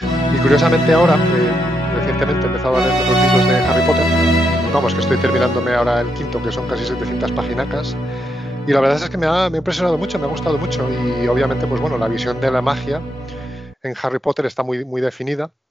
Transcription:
Already playing: B1 B3
0.05 E3 E4 E5
0.52 F#3
0.96 C#4
1.40 C#4
1.85 G3
2.28 F#3
2.72 B1 F#3 D4 F#4 F#5
3.65 E2 E3 G3 B3 E4 E5
4.63 F#2 C#3 E3 A#3 C#4 C#5
5.75 B1 B2 D3 B3 B4
9.71 B1 D3 B3 B4

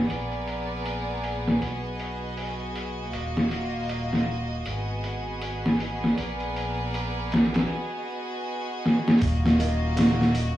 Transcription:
Already playing: B3 G#4
0.09 A#1 A#4 D5, open hi-hat
0.32 closed hi-hat
0.47 open hi-hat
0.86 open hi-hat
1.24 open hi-hat
1.48 snare
1.61 B1 F#4 D#5, open hi-hat
2.00 open hi-hat
2.37 open hi-hat
2.60 closed hi-hat
2.75 open hi-hat
3.13 D#1 A#3 F4, open hi-hat
3.37 snare
3.51 open hi-hat
3.89 open hi-hat
4.13 snare
4.65 G#1 B3 G#4, open hi-hat
5.04 open hi-hat
5.42 open hi-hat
5.66 snare
5.80 open hi-hat
6.04 snare
6.17 A#1 A#4 D5, open hi-hat
6.40 closed hi-hat
6.56 open hi-hat
6.94 open hi-hat
7.32 snare, open hi-hat
7.54 snare, open hi-hat
7.69 F#4 D#5
8.86 snare
9.08 snare
9.19 D#1 A#3 F4 F#4 D#5, kick, open hi-hat
9.46 snare
9.60 D#3, open hi-hat
9.96 D3, snare, open hi-hat
10.21 snare
10.35 open hi-hat

